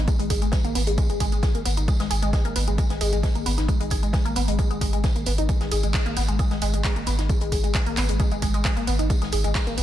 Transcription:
0.08 G#3, kick, closed hi-hat, tambourine
0.19 G#1 G#3, closed hi-hat
0.30 G#1 G#4, kick, open hi-hat, tambourine
0.42 G#1 G#3, closed hi-hat
0.52 G#3, kick, snare, closed hi-hat, tambourine
0.65 G#1 A#3, closed hi-hat
0.75 G#1 B3, open hi-hat, tambourine
0.87 G#1 G#3, closed hi-hat
0.98 G#3, kick, closed hi-hat, tambourine
1.10 G#1 G#3, closed hi-hat
1.20 G#1 G#3, kick, open hi-hat, tambourine
1.32 G#1 G#3, closed hi-hat
1.43 G#3, kick, snare, closed hi-hat, tambourine
1.55 G#1 A#3, closed hi-hat
1.65 G#1 B3, open hi-hat, tambourine
1.77 G#1 D#4, closed hi-hat
1.88 G#3, kick, closed hi-hat, tambourine
2.00 G#1 G#3, snare, closed hi-hat
2.11 G#1 G#4, open hi-hat, tambourine
2.22 G#1 G#3, closed hi-hat
2.33 G#3, kick, snare, closed hi-hat, tambourine
2.45 G#1 A#3, closed hi-hat
2.56 G#1 B3, open hi-hat, tambourine
2.68 G#1 G#3, closed hi-hat
2.78 G#3, kick, closed hi-hat, tambourine
2.90 G#1 G#3, snare, closed hi-hat
3.01 G#1 G#3, open hi-hat, tambourine
3.13 G#1 G#3, closed hi-hat
3.23 G#3, kick, snare, closed hi-hat, tambourine
3.35 G#1 A#3, closed hi-hat
3.46 G#1 B3, open hi-hat, tambourine
3.58 G#1 D#4, snare, closed hi-hat
3.68 G#3, kick, closed hi-hat, tambourine
3.80 G#1 G#3, closed hi-hat
3.90 G#1 G#4, kick, open hi-hat, tambourine
4.03 G#1 G#3, closed hi-hat
4.13 G#3, kick, snare, closed hi-hat, tambourine
4.25 G#1 A#3, closed hi-hat
4.36 G#1 B3, open hi-hat, tambourine
4.48 G#1 G#3, closed hi-hat
4.59 G#3, kick, closed hi-hat, tambourine
4.71 G#1 G#3, closed hi-hat
4.81 G#1 G#3, kick, open hi-hat, tambourine
4.93 G#1 G#3, closed hi-hat
5.04 G#3, kick, snare, closed hi-hat, tambourine
5.16 G#1 A#3, closed hi-hat
5.26 G#1 B3, open hi-hat, tambourine
5.38 G#1 D#4, closed hi-hat
5.49 G#3, kick, closed hi-hat, tambourine
5.60 G#1 G#3, snare, closed hi-hat
5.72 G#1 G#4, open hi-hat, tambourine
5.83 G#1 G#3, closed hi-hat
5.94 G#3, kick, snare, clap, closed hi-hat, tambourine
6.06 G#1 A#3, closed hi-hat
6.16 G#1 B3, open hi-hat, tambourine
6.28 G#1 G#3, closed hi-hat
6.39 G#3, kick, closed hi-hat, tambourine
6.51 G#1 G#3, snare, closed hi-hat
6.61 G#1 G#3, open hi-hat, tambourine
6.74 G#1 G#3, closed hi-hat
6.84 G#3, kick, snare, clap, closed hi-hat, tambourine
6.96 G#1 A#3, closed hi-hat
7.06 G#1 B3, open hi-hat, tambourine
7.19 G#1 D#4, snare, closed hi-hat
7.29 G#3, kick, closed hi-hat, tambourine
7.41 G#1 G#3, closed hi-hat
7.52 G#1 G#4, kick, open hi-hat, tambourine
7.64 G#1 G#3, closed hi-hat
7.74 G#3, kick, snare, clap, closed hi-hat, tambourine
7.86 G#1 A#3, closed hi-hat
7.97 G#1 B3, clap, open hi-hat, tambourine
8.09 G#1 G#3, closed hi-hat
8.20 G#3, kick, closed hi-hat, tambourine
8.32 G#1 G#3, closed hi-hat
8.42 G#1 G#3, kick, open hi-hat, tambourine
8.54 G#1 G#3, closed hi-hat
8.65 G#3, kick, snare, clap, closed hi-hat, tambourine
8.77 G#1 A#3, closed hi-hat
8.87 G#1 B3, open hi-hat, tambourine
8.99 G#1 D#4, closed hi-hat
9.10 G#3, kick, closed hi-hat, tambourine
9.22 G#1 G#3, snare, closed hi-hat
9.32 G#1 G#4, open hi-hat, tambourine
9.44 G#1 G#3, closed hi-hat
9.55 G#3, kick, snare, clap, closed hi-hat, tambourine
9.67 G#1 A#3, closed hi-hat
9.77 G#1 B3, open hi-hat, tambourine

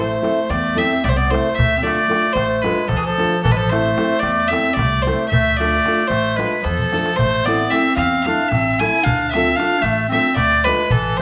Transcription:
Already playing: A1 A3 C4 E4 A4
0.00 C5
0.22 A3 C4 E4 A4, darbuka tek
0.38 darbuka tek
0.50 E2 A3 D5, darbuka tek
0.75 A3 C4 E4 A4 E5
0.93 darbuka tek
1.04 C2 A3 D5, darbuka tek, darbuka dum
1.09 A3 C5
1.15 B3 D5
1.30 A3 C4 E4 A4 C5
1.34 darbuka tek
1.55 D2 A3 E5
1.59 darbuka dum
1.77 C4 E5
1.82 A3 D4 F4 A4 D5
1.87 darbuka tek
2.08 A3 D4 F4 A4, darbuka tek
2.25 darbuka tek
2.33 A1 A3 C5, darbuka tek
2.50 darbuka tek
2.62 G#3 A3 D4 F4 A4 B4, darbuka tek
2.78 darbuka tek
2.88 D2 F3 A4, darbuka tek, darbuka dum
2.97 E3 G#4
3.04 F3 A4, darbuka tek
3.17 A3 D4 F4 A4, darbuka tek
3.43 A1 E3 A4, darbuka dum
3.51 G#3 B4
3.57 F3 A4
3.70 A3 C4 E4 A4 C5, darbuka tek
3.97 A3 C4 E4 A4, darbuka tek
4.11 darbuka tek
4.20 E2 A3 D5, darbuka tek
4.39 darbuka tek
4.48 A3 C4 E4 E5
4.52 A4, darbuka tek
4.66 darbuka tek
4.74 C2 D5
4.78 A3, darbuka tek, darbuka dum
4.93 darbuka tek
5.02 A3 C5
5.06 C4 E4 A4, darbuka tek
5.29 D2 A3 E5
5.33 darbuka dum
5.47 darbuka tek
5.56 A3 D4 F4 D5
5.61 A4, darbuka tek
5.74 darbuka tek
5.86 A3 D4 F4 A4, darbuka tek
5.98 darbuka tek
6.07 A1 A3 C5
6.11 darbuka tek
6.36 G#3 A3 D4 F4 A4 B4, darbuka tek
6.53 darbuka tek
6.62 E2 F3 A4, darbuka tek
6.79 darbuka dum
6.92 A3 D4 F4 A4, darbuka tek
7.06 darbuka tek
7.16 A1 A3 C5, darbuka dum
7.45 A3 B3 C4 E4 A4 D5, darbuka tek
7.70 A3 C4 E4 A4 E5, darbuka tek
7.86 darbuka tek
7.96 E2 C4 F5, darbuka tek
8.13 darbuka tek
8.23 A3 C4 D4 E4 A4 F5, darbuka tek
8.40 darbuka tek
8.48 A1 C4 E5, darbuka tek, darbuka dum
8.67 darbuka tek
8.79 A3 C4 E4 A4 G#5, darbuka tek
9.03 D2 D4 F5, darbuka dum
9.31 A3 C4 E5, darbuka tek
9.35 D4 F4 A4
9.56 A3 D4 F5, darbuka tek
9.60 D4 F4 A4
9.72 darbuka tek
9.81 A1 A3 E5
9.85 darbuka tek
9.99 darbuka tek
10.08 C4 D4 E5, darbuka tek
10.12 A3 F4 A4
10.25 darbuka tek
10.36 D2 A3 D5, darbuka tek, darbuka dum
10.50 darbuka tek
10.64 G#3 A3 D4 F4 A4 B4, darbuka tek
10.90 A1 E3 A4, darbuka dum
11.17 C5

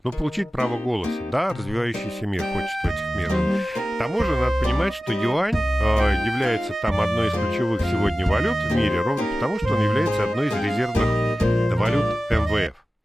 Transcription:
0.12 D#3
0.59 A#3 C4 D#4 G4
1.04 A#3 C4 D#4 G4
1.50 C3
1.94 G3 C4 D#4 G4
2.39 G3 C4 D#4 G4 G5
2.84 D#2 D#5
3.29 A#3 C4 D#4 G4 C5
3.75 A#3 C4 D#4 G4 A#4
4.19 C2 C5
4.64 G3 C4 D#4 G4 D5
4.88 D#5
5.02 D#5
5.07 G3 C4 D#4 G4
5.17 D#5
5.53 C2 D#5
5.97 G#3 C4 D#4 F4 G5
6.42 G#3 C4 D#4 F4 F5
6.70 D#5
6.83 D#5
6.87 F2 D5
7.33 G#3 C4 D#4 F4 C5
7.79 F2 G#3 C4 D#4 F4 F5
8.05 D#2
8.26 D#2 D#5
8.70 A#3 C#4 D#4 G4
8.75 C5
9.17 A#3 C#4 D#4 G4 A#4
9.62 G#1 C5
10.06 G#3 C4 D#4 G#4 C5
10.33 D#5
10.51 G#3 C4 D#4 G#4 F5
10.57 G5
10.67 F5
10.95 A#1 G3 A#3 D#4 G4 D#5
11.40 A#1 G#3 A#3 D4 F4 C5
11.76 A#4
11.85 G#3 A#3 D4 F4 D5
12.31 D#2 D#5
12.37 D5
12.46 D#5

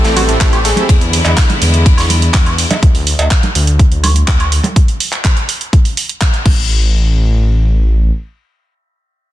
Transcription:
Already playing: A2 E3 G3 A3 C4 E4 G4 A4
0.04 A1 A3, snare, closed hi-hat
0.16 A2 C4 E4 F#4 G4 A4, open hi-hat, ride, high conga, high woodblock
0.29 A3, closed hi-hat
0.40 A2 A3 C4 E4 G4 A4, kick, snare, clap, closed hi-hat, ride
0.53 G4, closed hi-hat, high woodblock
0.64 A3 G#4, snare, open hi-hat, ride
0.76 A3 C4 E4 G4 A4, closed hi-hat, high conga
0.89 E2 D3 G#3 B3 E4, kick, closed hi-hat, ride
1.01 closed hi-hat
1.13 open hi-hat, ride
1.25 E2, clap, closed hi-hat, cowbell
1.37 kick, snare, clap, closed hi-hat, ride
1.50 closed hi-hat, high conga
1.62 E2, open hi-hat, ride
1.74 closed hi-hat
1.86 kick, closed hi-hat, ride
1.97 E2, snare, open hi-hat, high woodblock
2.10 open hi-hat, ride, high conga
2.22 closed hi-hat
2.33 kick, snare, clap, closed hi-hat, ride
2.46 closed hi-hat, high woodblock
2.58 open hi-hat, ride
2.71 closed hi-hat, cowbell, high conga
2.83 D2, kick, closed hi-hat
2.95 open hi-hat
3.07 open hi-hat
3.19 D2, closed hi-hat, cowbell
3.31 kick, clap, closed hi-hat
3.43 closed hi-hat, high conga
3.55 D2, open hi-hat
3.67 closed hi-hat
3.79 kick, closed hi-hat
3.91 D2, closed hi-hat
4.03 open hi-hat, high conga, high woodblock
4.16 closed hi-hat
4.28 kick, clap, closed hi-hat
4.40 closed hi-hat, high woodblock
4.52 open hi-hat
4.64 closed hi-hat, high conga
4.76 kick, closed hi-hat
4.88 closed hi-hat
5.00 open hi-hat
5.13 clap, closed hi-hat
5.25 kick, clap, closed hi-hat
5.37 closed hi-hat
5.49 open hi-hat
5.61 closed hi-hat
5.73 kick, closed hi-hat
5.85 open hi-hat
5.97 open hi-hat
6.09 closed hi-hat
6.21 kick, clap, closed hi-hat
6.34 closed hi-hat
6.46 A1, kick, crash

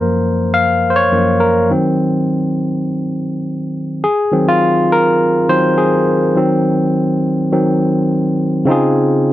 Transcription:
Already playing: F#2 F3 A#3 A#4 C5
0.54 F5
0.90 C5
0.96 C#5
1.12 F#2 F3 A#3
1.40 A#4
1.70 D#3 F#3 C4
4.04 G#4
4.32 D#3 F#3 C4
4.48 F4
4.92 A#4
5.49 D#3 F#3 C4 C5
5.78 G#4
6.36 D#3 F#3 C4
7.52 D#3 F#3 C4
8.65 C#3 C4 D#4
8.70 F4 G#4

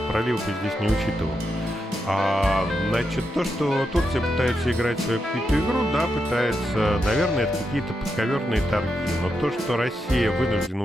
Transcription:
Already playing: D2 D3 A3 D4 F#4 A4
0.37 D3 A3 D4 E4 F#4, snare, ride
0.63 D3 A3 D4 F#4
0.76 C4
0.87 A1 A2 E3 A3 C4 E4 A4 C5, kick, ride, tambourine
1.02 tambourine
1.40 E3 A3 C4 E4, ride
1.66 A3 C4 E4, tambourine
1.79 tambourine
1.92 E3 A3 C4 E4, snare, ride
2.17 A2 E3 A3 C4 E4 C5
2.42 A1 A2 E3 A3 C4 E4 D5, kick, ride, tambourine
2.56 tambourine
2.70 C5
2.94 E3 A3 C4 E4, ride
3.20 tambourine
3.32 tambourine
3.44 E3 A3 C4 E4, snare, ride
3.71 A2 E3 A3 C4 E4 C5
3.94 E1 B3 E4 G#4 B4 D5, kick, ride, tambourine
3.98 E2 B2 E3 G#3 B3 E4
4.09 tambourine
4.23 B4
4.47 E3 G#3 B3 E4, ride
4.72 E4 G#4 B4, tambourine
4.85 tambourine
4.98 E3 G#3 B3 E4, snare, ride
5.24 E2 B2 E3 G#3 B3 E4
5.37 A4
5.47 D2 D3 A3 D4 F#4 A4, kick, ride, tambourine
5.51 D4 F#4
5.75 tambourine
6.00 D3 A3 D4 F#4, ride
6.25 tambourine
6.37 C5, tambourine
6.50 B1 D3 A3 D4 F#4 A4, snare, tambourine
6.64 D4, tambourine
6.68 mid tom
6.75 A1 D3 A3 B3 D4 F#4, tambourine
6.85 floor tom
7.00 G1 G2 D3 G3 B3 D4 G4 B4, kick, crash
7.53 G3 B3 D4 G4, snare, closed hi-hat
7.77 D4 G4
7.81 G3 B3
8.03 G3 B3 D4 G4, snare, closed hi-hat
8.21 E4
8.29 G3 B3 D4 G4 B4
8.36 D4
8.54 F1 F3 A3 D4 F4 A4, kick, closed hi-hat
8.70 C4
8.87 D4
9.07 F3 A3 D4 F4, snare, closed hi-hat
9.31 B3 D4 F4
9.35 A3
9.57 F3 A3 D4 F4, snare, closed hi-hat
10.07 F1 F2 C3 F3 A3 C4 A4, kick, closed hi-hat, tambourine
10.11 F4
10.36 tambourine
10.59 F3 A3 C4 F4, snare, closed hi-hat

